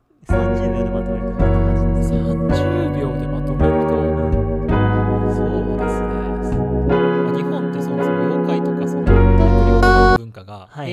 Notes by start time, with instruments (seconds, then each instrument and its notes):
0.29 upright bass F#1, tonewheel organ F#3 A#3 C#5, grand piano F4 F#4 A#4
0.33 grand piano C#5
1.39 upright bass F#1, tonewheel organ E3 A#3, grand piano E4 F#4 A#4 C#5
2.13 upright bass F1
2.49 upright bass F#1, tonewheel organ D3 B3, grand piano D4 F#4 B4 C#5
3.59 upright bass D#2, tonewheel organ D#3 A#3 G4, grand piano D#3 D#4 G4 A#4 C#5
4.32 upright bass G1
4.68 upright bass G#1, grand piano G#2 D#4 F#4 G#4, tonewheel organ F#3 B3 D#4 G#4
4.73 grand piano B4
5.78 grand piano D#4 F#4 G#4 A#4
6.52 upright bass C2
6.87 grand piano C#3 C#4 F4, tonewheel organ F3 C#4
6.91 grand piano G#4 B4
7.97 grand piano C#4 F4 G#4 B4
9.06 upright bass F#1, grand piano F#3 C#4 F4 G#4, tonewheel organ F#3 A#3 C#4 A#4
9.16 grand piano A#4
9.39 tenor saxophone E4
9.47 tenor saxophone F4
9.82 tenor saxophone F#4